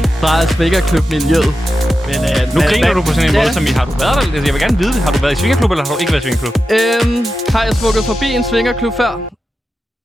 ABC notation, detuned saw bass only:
X:1
M:4/4
L:1/8
Q:"Swing 16ths" 1/4=129
K:Fm
V:1 name="Detuned saw bass" clef=bass
B,,,2 C,, A,,, z2 B,,, B,,, | z8 | F,,,2 _G,,, E,,, F,,, G,,, F,,, F,, | z8 |
F,,, F,,, z6 |]